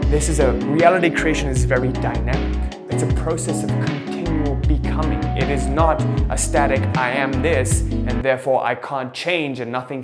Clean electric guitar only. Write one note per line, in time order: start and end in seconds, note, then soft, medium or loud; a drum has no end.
0.40 muted clean electric guitar stroke medium
0.60 0.79 C#4 medium
0.60 0.79 D#4 medium
0.60 0.79 G#4 medium
1.17 1.37 C#4 medium
1.17 1.38 D#4 medium
1.17 1.38 G#4 medium
1.94 2.14 C#4 medium
1.94 2.15 D#4 medium
1.94 2.15 G#4 medium
2.71 muted clean electric guitar stroke medium
2.91 3.10 C#4 medium
2.91 3.10 D#4 medium
2.91 3.10 G#4 medium
3.48 muted clean electric guitar stroke medium
3.68 3.87 C#4 medium
3.68 3.87 D#4 medium
3.68 3.87 G#4 medium
4.25 4.45 C#4 medium
4.25 4.45 D#4 medium
4.25 4.46 G#4 medium
5.02 5.22 C#4 medium
5.02 5.22 D#4 medium
5.02 5.22 A#4 loud
5.02 5.38 F#5 medium
5.41 5.77 F5 medium
5.79 6.15 D#5 medium
5.79 muted clean electric guitar stroke medium
5.98 6.18 C#4 medium
5.98 6.18 D#4 medium
5.98 6.18 G#4 medium
6.56 muted clean electric guitar stroke medium
6.75 6.94 B3 medium
6.75 6.95 E4 medium
6.75 6.95 A4 medium
7.32 7.53 B3 medium
7.32 7.53 E4 medium
7.32 7.53 A4 medium
8.09 8.22 B3 medium
8.09 8.22 E4 medium
8.09 8.22 A4 loud